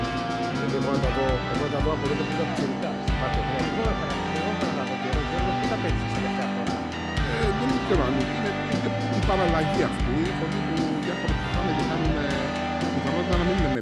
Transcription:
0.01 picked electric bass A#1, overdriven electric guitar A#2 A#3, snare
0.15 snare
0.29 snare
0.41 snare
0.52 picked electric bass C#2, overdriven electric guitar C#3 C#4, snare
0.67 snare
0.80 snare
0.92 snare
1.03 picked electric bass B1, overdriven electric guitar G3 B3 D4 G4, lead electric guitar E5, kick, ride
1.29 kick, ride
1.54 picked electric bass A1, lead electric guitar D5, snare, ride
1.80 lead electric guitar B4, kick, ride
2.05 picked electric bass B1, lead electric guitar G4, ride
2.32 ride
2.57 picked electric bass C2, snare, ride
2.82 ride
3.07 picked electric bass D2, overdriven electric guitar G3 B3 D4 G4, kick, ride
3.33 kick, ride
3.59 picked electric bass E2, lead electric guitar F5, snare, ride
3.85 lead electric guitar D5, muted picked electric bass stroke, kick, ride
4.10 picked electric bass F2, lead electric guitar A#4, ride
4.26 lead electric guitar G4
4.36 ride
4.61 picked electric bass G2, snare, ride
4.87 muted picked electric bass stroke, ride
5.02 lead electric guitar G4
5.12 picked electric bass B2, overdriven electric guitar G3 B3 D4 G4, kick, ride
5.38 lead electric guitar G4, kick, ride
5.63 picked electric bass A2, snare, ride
5.89 kick, ride
6.15 picked electric bass G2, ride
6.41 ride
6.66 picked electric bass E2, snare, ride
6.92 lead electric guitar A#5, ride
7.16 picked electric bass D2, overdriven electric guitar G3 B3 D4 G4, lead electric guitar G5, kick, ride
7.33 lead electric guitar F5
7.42 lead electric guitar D5, kick, ride
7.61 lead electric guitar A#4
7.69 picked electric bass B1, snare, ride
7.73 lead electric guitar G4
7.85 lead electric guitar F4
7.94 kick, ride
8.00 lead electric guitar D4
8.20 picked electric bass G1, lead electric guitar D4, ride
8.46 ride
8.72 picked electric bass A1, snare, ride
8.99 snare
9.11 snare
9.22 picked electric bass G1, overdriven electric guitar G3 B3 D4 G4, kick, ride, crash
9.48 kick, ride
9.74 picked electric bass B1, snare, ride
9.99 kick, ride
10.25 picked electric bass D2, ride
10.52 ride
10.77 picked electric bass C2, snare, ride
11.03 lead electric guitar A#5, ride
11.28 picked electric bass B1, overdriven electric guitar G3 B3 D4 G4, lead electric guitar G5, kick, ride
11.44 lead electric guitar F5
11.54 lead electric guitar D5, kick, ride
11.70 lead electric guitar A#4
11.79 picked electric bass D2, lead electric guitar G4, snare, ride
11.95 lead electric guitar F4
12.05 lead electric guitar D4, kick, ride
12.30 picked electric bass E2, lead electric guitar D4, ride
12.55 ride
12.81 picked electric bass F2, snare, ride
13.07 ride
13.32 picked electric bass G2, overdriven electric guitar G3 B3 D4 G4, kick, ride
13.58 muted picked electric bass stroke, kick, ride

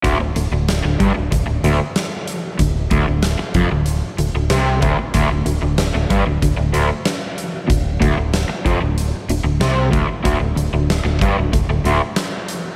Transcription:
0.03 fingered electric bass D1, overdriven electric guitar D2, kick, closed hi-hat
0.20 fingered electric bass D1, overdriven electric guitar D2
0.36 fingered electric bass D1, overdriven electric guitar D2, closed hi-hat
0.51 fingered electric bass D1, overdriven electric guitar D2
0.69 snare, closed hi-hat
0.84 fingered electric bass D1, overdriven electric guitar D2
1.00 fingered electric bass G1, overdriven electric guitar G2, kick, closed hi-hat
1.15 fingered electric bass D1, overdriven electric guitar D2
1.31 fingered electric bass D1, overdriven electric guitar D2, kick, closed hi-hat
1.46 fingered electric bass D1, overdriven electric guitar D2
1.63 fingered electric bass D1, overdriven electric guitar D2, closed hi-hat
1.96 snare, closed hi-hat
2.28 closed hi-hat
2.59 fingered electric bass D1, overdriven electric guitar D2, kick, closed hi-hat
2.91 fingered electric bass D1, overdriven electric guitar D2, kick, closed hi-hat
3.08 fingered electric bass D1, overdriven electric guitar D2
3.23 snare, closed hi-hat
3.39 muted overdriven electric guitar stroke, muted fingered electric bass stroke
3.54 fingered electric bass F1, overdriven electric guitar F2, kick, closed hi-hat
3.71 fingered electric bass D1, overdriven electric guitar D2
3.86 closed hi-hat
4.18 fingered electric bass D1, overdriven electric guitar D2, closed hi-hat
4.34 fingered electric bass D1, overdriven electric guitar D2
4.50 fingered electric bass C2, overdriven electric guitar C3, snare, closed hi-hat
4.81 fingered electric bass D1, overdriven electric guitar D2, kick, closed hi-hat
4.99 muted overdriven electric guitar stroke, muted fingered electric bass stroke
5.14 fingered electric bass D1, overdriven electric guitar D2, kick, closed hi-hat
5.31 fingered electric bass D1, overdriven electric guitar D2
5.46 fingered electric bass D1, overdriven electric guitar D2, closed hi-hat
5.62 fingered electric bass D1, overdriven electric guitar D2
5.78 snare, closed hi-hat
5.95 fingered electric bass D1, overdriven electric guitar D2
6.10 fingered electric bass G1, overdriven electric guitar G2, kick, closed hi-hat
6.26 fingered electric bass D1, overdriven electric guitar D2
6.42 fingered electric bass D1, overdriven electric guitar D2, kick, closed hi-hat
6.57 fingered electric bass D1, overdriven electric guitar D2
6.73 fingered electric bass D1, overdriven electric guitar D2, closed hi-hat
7.05 snare, closed hi-hat
7.38 closed hi-hat
7.68 fingered electric bass D1, overdriven electric guitar D2, kick, closed hi-hat
8.01 fingered electric bass D1, overdriven electric guitar D2, kick, closed hi-hat
8.17 fingered electric bass D1, overdriven electric guitar D2
8.34 snare, closed hi-hat
8.49 muted fingered electric bass stroke, muted overdriven electric guitar stroke
8.66 fingered electric bass F1, overdriven electric guitar F2, kick, closed hi-hat
8.81 fingered electric bass D1, overdriven electric guitar D2
8.98 closed hi-hat
9.29 fingered electric bass D1, overdriven electric guitar D2, closed hi-hat
9.44 fingered electric bass D1, overdriven electric guitar D2
9.61 fingered electric bass C2, overdriven electric guitar C3, snare, closed hi-hat
9.91 fingered electric bass D1, overdriven electric guitar D2, kick, closed hi-hat
10.09 muted overdriven electric guitar stroke, muted fingered electric bass stroke
10.24 fingered electric bass D1, overdriven electric guitar D2, kick, closed hi-hat
10.40 fingered electric bass D1, overdriven electric guitar D2
10.56 fingered electric bass D1, overdriven electric guitar D2, closed hi-hat
10.73 fingered electric bass D1, overdriven electric guitar D2
10.90 snare, closed hi-hat
11.04 fingered electric bass D1, overdriven electric guitar D2
11.21 fingered electric bass G1, overdriven electric guitar G2, kick, closed hi-hat
11.37 fingered electric bass D1, overdriven electric guitar D2
11.53 fingered electric bass D1, overdriven electric guitar D2, kick, closed hi-hat
11.68 fingered electric bass D1, overdriven electric guitar D2
11.84 fingered electric bass D1, overdriven electric guitar D2, closed hi-hat
12.16 snare, closed hi-hat
12.48 closed hi-hat

